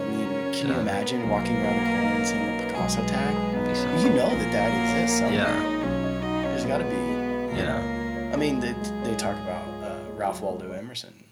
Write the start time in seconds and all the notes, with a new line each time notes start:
Already playing: F#2 C#3 B3 C#4 F#4 A#4 C#5
0.07 F#4
0.25 A#4
0.46 C#4
0.66 B3
0.82 B3 C#4 B4
1.05 A#4
1.21 B1 A#3 A#4
1.44 B4
1.63 F#4
1.82 B4
2.00 D#4
2.19 C#4
2.40 D#4
2.59 B4
2.75 B1 G#3 G#4
2.99 B4
3.16 G#4
3.36 B4
3.53 B3 D#4 B4
3.77 C#4
3.96 D#4
4.13 B4
4.30 A#1 A#3 A#4
4.53 C#5
4.71 F#4
4.89 C#5
5.08 A#3
5.27 G#3
5.44 A#3 D#4 D#5
5.65 C#5
5.81 B1 C#4 C#5
6.04 D#5
6.22 D#4 F#4 D#5
6.43 C#4 C#5 D#5
6.64 G#3 B3 B4
6.86 F#3
7.09 G#3
7.30 D#5
7.51 C#2 A#3 A#4
7.74 C#5
7.96 F4
8.16 C#5
8.37 G#3 G#4
8.59 F#3
8.81 G#3
9.02 C#5
9.24 G#2
9.45 C#5
9.67 F4
9.86 C#5
10.07 G#3
10.29 F#3
10.49 G#3
10.70 C#5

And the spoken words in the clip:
I mean, can you imagine walking around the corner and seeing a Picasso tag? That'd be so. you cool. know that that exists somewhere. Yeah. There's got to be, you Yeah. know. I mean, they they talk about uh, Ralph Waldo Emerson